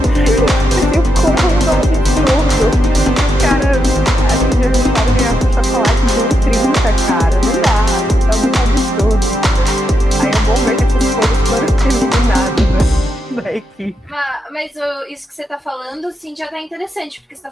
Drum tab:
CC |----------------|----------------|----------------|----------------|
HH |xxoxxxoxxxoxxxox|xxoxxxoxxxoxxxox|xxoxxxoxxxoxxxox|xxoxxxoxxxoxxxox|
CP |----x-------x---|----x-x-----x---|----x-------x---|----x-x-----x---|
SD |----------------|----------------|----------------|----------------|
CG |--o--------o--o-|-----------o---o|--o--------o--o-|-----------o---o|
BD |o---o---o---o---|o---o---o---o---|o---o---o---o---|o---o---o---o---|

CC |----------------|----------------|----------------|--x-------------|
HH |xxoxxxoxxxoxxxox|xxoxxxoxxxoxxxox|xxoxxxoxxxoxxxox|----------------|
CP |----x-------x---|----x-x-----x---|----x----x--x---|----------------|
SD |----------------|----------------|----------------|o---------------|
CG |--o--------o--o-|-----------o---o|--o--------o--o-|----------------|
BD |o---o---o---o---|o---o---o---o---|o---o---o---o---|o-o-------------|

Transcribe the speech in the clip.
Verdade. Esse o cúmulo do absurdo. Que os caras atingiam o resultado ganhavam um chocolate de 1,30, cara. Não dá, assim, isso é muito absurdo, entendeu? Aí é bom ver que essas coisas foram eliminadas, né? Da equipe. Mas, mas o- isso que você tá falando, assim, já tá interessante, porque você tá